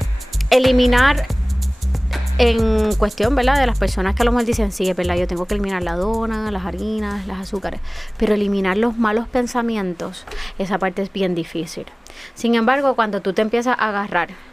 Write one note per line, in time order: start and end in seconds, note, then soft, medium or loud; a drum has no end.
0.01 kick loud
0.01 cabasa soft
0.21 cabasa soft
0.33 0.45 G1 medium
0.33 cabasa medium
0.53 cabasa soft
0.66 kick loud
0.66 clap medium
0.66 cabasa soft
0.85 1.22 G1 medium
0.85 cabasa soft
0.98 udu medium
0.98 cabasa medium
1.17 cabasa soft
1.30 1.69 C2 medium
1.30 kick loud
1.30 cabasa soft
1.50 udu medium
1.50 cabasa soft
1.62 cabasa medium
1.82 1.94 C2 medium
1.82 cabasa soft
1.95 2.51 C2 medium
1.95 kick loud
1.95 cabasa soft
2.14 clap medium
2.14 cabasa soft
2.27 cabasa medium
2.46 cabasa soft
2.59 2.81 C2 loud
2.59 kick loud
2.59 cabasa soft
2.78 cabasa soft
2.91 3.03 G1 medium
2.91 cabasa medium
3.11 cabasa soft
3.23 kick medium
3.23 cabasa soft
3.43 3.95 G1 medium
3.43 cabasa soft
3.55 udu medium
3.55 cabasa medium
3.75 cabasa soft
3.88 kick loud
3.88 cabasa soft
4.07 4.15 C2 medium
4.20 4.32 G1 medium
4.20 cabasa medium
4.40 cabasa soft
4.53 kick loud
4.53 cabasa soft
4.85 cabasa medium
5.04 5.12 D#2 medium
5.04 cabasa soft
5.17 kick loud
5.17 cabasa soft
5.37 cabasa soft
5.50 5.61 G1 medium
5.50 cabasa medium
5.69 cabasa soft
5.82 kick medium
5.82 cabasa soft
6.01 6.38 G1 medium
6.01 cabasa soft
6.14 udu medium
6.14 cabasa medium
6.33 cabasa soft
6.46 6.85 C2 medium
6.46 kick loud
6.46 cabasa soft
6.66 udu medium
6.79 cabasa medium
6.98 7.35 C2 medium
6.98 cabasa soft
7.11 kick medium
7.11 cabasa soft
7.43 7.55 G1 medium
7.43 cabasa medium
7.63 7.70 A#1 medium
7.63 cabasa soft
7.75 7.97 C2 loud
7.75 kick medium
7.75 cabasa soft
7.95 cabasa soft
8.07 8.19 G1 medium
8.07 cabasa medium
8.27 cabasa soft
8.40 kick medium
8.40 cabasa soft
8.59 9.11 G1 medium
8.59 cabasa soft
8.72 udu medium
8.72 cabasa medium
8.92 cabasa soft
9.04 kick medium
9.04 cabasa soft
9.24 9.31 C2 medium
9.37 9.48 G1 medium
9.37 cabasa medium
9.56 cabasa soft
9.69 kick medium
9.69 cabasa soft
10.02 cabasa medium
10.20 10.28 D#2 medium
10.20 cabasa soft
10.33 kick medium
10.33 cabasa soft
10.53 cabasa soft
10.66 10.77 G1 medium
10.66 cabasa medium
10.85 cabasa soft
10.98 kick medium
10.98 cabasa soft
11.17 11.54 G1 medium
11.17 cabasa soft
11.30 udu medium
11.30 cabasa medium
11.50 cabasa soft
11.62 11.94 C2 medium
11.62 kick medium
11.62 cabasa soft
11.81 udu medium
11.81 cabasa soft
11.95 12.66 G1 medium
11.95 cabasa medium
12.14 cabasa soft
12.27 kick medium
12.27 cabasa soft
12.47 cabasa soft
12.60 cabasa medium
12.79 cabasa soft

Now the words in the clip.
eliminar en cuestión, ¿verdad? De las personas que a lo mejor dicen, sí, es verdad, yo tengo que eliminar la dona, las harinas, las azúcares, pero eliminar los malos pensamientos, esa parte es bien difícil. Sin embargo, cuando tú te empiezas a agarrar